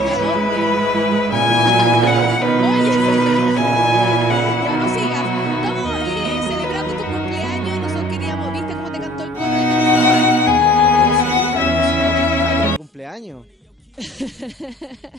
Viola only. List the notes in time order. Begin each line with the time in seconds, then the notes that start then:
0.01 E3
0.18 E3
0.36 G#3
0.56 E3
0.74 G#3
0.94 E3
1.12 G#3
1.31 C#3
1.50 E3
1.67 F#3
1.86 E3
2.03 C#3
2.23 E3
2.40 D#3
2.59 F#3
2.80 D#3
2.98 F#3
3.18 D#3
3.37 F#3
3.57 C#3
3.76 E3
3.94 F#3
4.11 E3
4.31 C#3
4.49 E3
4.67 D#3
4.86 F#3
5.05 B3
5.25 F#3
5.46 D#3
5.67 F#3
5.87 D#3
6.07 F#3
6.26 B3
6.46 F#3
6.64 D#3
6.85 F#3
7.05 D#3
7.24 F#3
7.43 B3
7.63 F#3
7.82 D#3
8.01 F#3
8.19 E3
8.58 D#3
8.98 C#3
9.38 D#4
10.47 B3
11.56 C#4
12.63 G#3